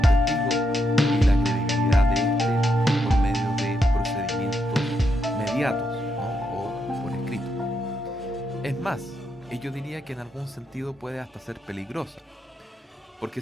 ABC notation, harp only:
X:1
M:4/4
L:1/8
Q:1/4=127
K:Bb
V:1 name="Harp"
f2 z6 | f2 g a2 g z2 | f2 z4 =e d | f2 g a2 g z2 |
f2 z6 | f2 g a2 g z2 | f2 z4 =e d |]